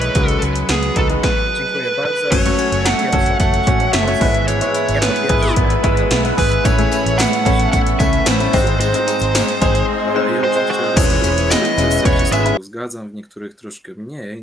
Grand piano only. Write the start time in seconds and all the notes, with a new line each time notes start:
Already playing: E3 G#3 D#4 E4 C#5
0.15 C#3 G#3 D#4 F#4 B4
0.96 G#3 D#4 F#4 B4
1.09 G#3 D#4 F#4 B4
2.31 A3 C#4 F#4 C#5
2.45 A3 C#4 F#4 C#5
3.13 A3 C#4 F#4 C#5
3.66 A3 C#4 F#4 C#5
4.07 A3 C#4 F#4 C#5
4.20 G#2 G#3 B3 E4 B4
4.61 G#3 B3 E4 C#5
5.29 G#3 B3 E4 B4
5.83 G#3 B3 E4 B4
6.23 G#3 B3 E4 B4
6.64 A2 A3 C#4 E4 B4
6.78 A3 C#4 E4 G#4
7.45 A3 C#4 E4 C#5
7.99 A3 C#4 E4 B4
8.40 A3 C#4 E4 B4
8.53 G#2 G#3 C4 D#4 C5
8.93 G#3 C4 D#4 C5
9.61 G#3 C4 D#4 C5
10.14 G#3 C4 D#4 C5
10.55 G#3 C4 D#4 C5
10.96 E3 G#3 C#4 E4 A4
11.04 B4
11.77 G#3 C#4 E4 B4
12.31 G#3 C#4 E4 B4
12.45 G#3 C#4 E4 B4